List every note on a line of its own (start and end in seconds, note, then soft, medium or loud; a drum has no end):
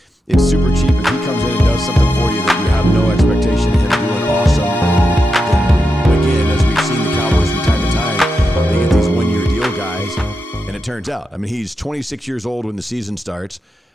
0.32 0.85 F1 medium
0.32 2.79 F3 medium
0.32 2.80 C4 medium
0.32 2.80 D#4 medium
0.32 11.73 F4 medium
0.32 2.81 G#4 medium
0.32 3.17 D#5 medium
0.32 3.17 G#5 medium
0.32 3.17 C6 medium
0.32 kick loud
0.89 kick medium
1.05 clap loud
1.41 1.49 G#1 soft
1.60 1.75 G#1 medium
1.60 kick medium
1.77 1.84 C2 soft
1.96 2.29 C2 medium
1.96 kick medium
2.49 clap loud
2.67 2.82 F1 medium
2.67 kick medium
2.83 3.16 A1 medium
2.83 3.19 F3 medium
2.83 3.20 C4 soft
2.83 3.20 D#4 soft
2.83 3.20 F4 medium
3.18 3.70 A#1 loud
3.18 6.01 A#2 medium
3.18 6.01 A#3 medium
3.18 6.02 D4 medium
3.18 6.03 G#4 medium
3.18 6.02 D5 medium
3.18 6.02 G#5 medium
3.18 6.02 A#5 medium
3.18 kick loud
3.74 kick medium
3.92 clap loud
4.27 4.34 D2 soft
4.27 4.60 D5 medium
4.46 4.61 D2 medium
4.46 kick medium
4.62 4.70 F2 soft
4.62 4.80 F5 medium
4.82 5.14 F2 medium
4.82 4.97 G5 medium
4.98 5.31 G#5 medium
4.98 kick medium
5.17 kick medium
5.34 5.52 A#5 medium
5.34 clap loud
5.53 5.68 A#1 medium
5.53 5.69 G#5 medium
5.53 kick medium
5.69 6.02 D2 medium
5.69 6.03 A#5 medium
5.69 kick medium
6.04 6.56 D#2 loud
6.04 8.86 D#3 medium
6.04 8.87 C#4 medium
6.04 8.16 F4 medium
6.04 8.17 G4 medium
6.04 8.88 D#5 medium
6.04 8.88 G5 medium
6.04 8.88 C#6 medium
6.04 kick loud
6.60 kick medium
6.77 clap loud
7.13 7.20 F2 soft
7.31 7.47 F2 medium
7.31 kick loud
7.49 7.56 A#1 soft
7.68 8.00 A#1 medium
7.68 kick loud
8.20 8.54 A#4 medium
8.20 8.54 D#5 medium
8.20 clap loud
8.38 8.54 F1 medium
8.38 kick medium
8.56 8.88 E2 medium
8.56 8.74 G4 medium
8.56 8.74 C5 medium
8.75 8.89 F4 medium
8.75 9.09 A#4 medium
8.90 9.42 F2 loud
8.90 11.73 C4 medium
8.90 11.73 D#4 medium
8.90 11.72 F4 medium
8.90 11.74 G#4 medium
8.90 11.74 D#5 medium
8.90 11.74 C6 medium
8.90 11.74 C#6 medium
8.90 kick loud
9.46 kick medium
9.63 clap loud
9.99 10.06 G#2 soft
10.17 10.32 G#2 medium
10.17 kick medium
10.17 clap medium
10.34 10.42 G#1 soft
10.53 10.86 G#1 medium
11.06 clap loud
11.25 11.40 C2 medium
11.41 11.74 E2 medium